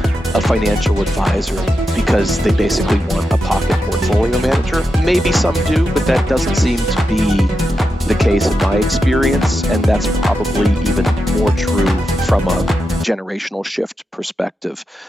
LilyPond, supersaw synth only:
\new Staff \with { instrumentName = "Supersaw synth" } { \time 4/4 \key c \lydian \tempo 4 = 147 fis''16 b'16 b'16 b'16 fis''16 b'16 b'16 fis''16 b'16 b'16 b'16 r4 r16 | e''16 e'16 e'16 e'16 e''16 e'16 e'16 e''16 e'16 e'16 e'16 r4 r16 | a''16 b'16 b'16 b'16 a''16 b'16 b'16 a''16 b'16 b'16 b'16 r4 r16 | g''16 b'16 b'16 b'16 fis''16 b'16 b'16 e''16 b'16 b'16 b'16 r4 r16 |
fis''16 b'16 b'16 b'16 fis''16 b'16 b'16 fis''16 b'16 b'16 b'16 r4 r16 | e''16 e'16 e'16 e'16 e''16 e'16 e'16 e''16 e'16 e'16 e'16 r4 r16 | g''16 b'16 b'16 b'16 g''16 b'16 b'16 g''16 b'16 b'16 b'16 r4 r16 | a''16 b'16 b'16 b'16 a''16 b'16 b'16 g''16 b'16 b'16 b'16 r4 r16 | }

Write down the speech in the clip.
a financial advisor because they basically want a pocket portfolio manager. Maybe some do, but that doesn't seem to be the case in my experience. And that's probably even more true from a generational shift perspective.